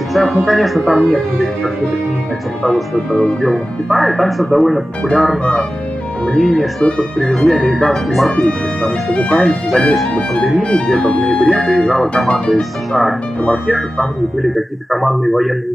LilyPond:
<<
  \new Staff \with { instrumentName = "Violin" } { \time 2/4 \key ees \major \tempo 4 = 100 aes'4 c''4~ | c''4 bes'4 | aes'8 g'4. | f'4. r8 |
g''16 f''8 ees''16 d''16 c''8 bes'16~ | \tuplet 3/2 { bes'4 c''8 } d''16 ees''8 f''16 | c'''16 bes''8 aes''16 g''16 f''16 d''16 ees''16~ | \tuplet 3/2 { ees''4 f''8 } g''16 ees''16 f''8 |
g''16 aes''16 bes''16 g''16 aes''8 g''16 bes''16 | aes''4 f''8 r8 | g''16 f''16 d''16 ees''16 d''16 c''8 d''16 | ees''4 r4 | }
  \new Staff \with { instrumentName = "Grand piano" } { \time 2/4 \key ees \major \tuplet 3/2 { f,8 d'8 f8 d'8 aes'8 d'8 } | \tuplet 3/2 { g,8 ees'8 g8 ees'8 g'8 ees'8 } | \tuplet 3/2 { aes,8 ees'8 ees8 ees'8 c''8 ees'8 } | \tuplet 3/2 { bes,8 d'8 bes8 d'8 bes'8 d'8 } |
<ees, g ees' bes'>4 <ees, aes ees' aes'>4 | <d, aes f' bes'>2 | <ees, g ees' bes'>4 <f, aes d' bes'>4 | <g, bes ees' bes'>2 |
<c, c' e' bes'>2 | <f, c' f' aes'>2 | <bes, bes ees' bes'>4 <bes, bes f' aes'>4 | <ees, bes ees' g'>2 | }
  \new Staff \with { instrumentName = "Cello" } { \clef bass \time 2/4 \key ees \major f'4 aes'4 | g'8 ees'16 d'16 ees'8 ees'16 c'16 | d'4 c'8 bes16 aes16 | f4. r8 |
g16 f8 ees16 d16 c8 bes,16~ | \tuplet 3/2 { bes,4 c8 } d16 ees8 f16 | c'16 bes8 aes16 g16 f16 d16 ees16~ | \tuplet 3/2 { ees4 f8 } g16 ees16 f8 |
g16 aes16 bes16 g16 aes8 g16 bes16 | aes4 f8 r8 | g16 f16 d16 ees16 d16 c8 d16 | ees4 r4 | }
>>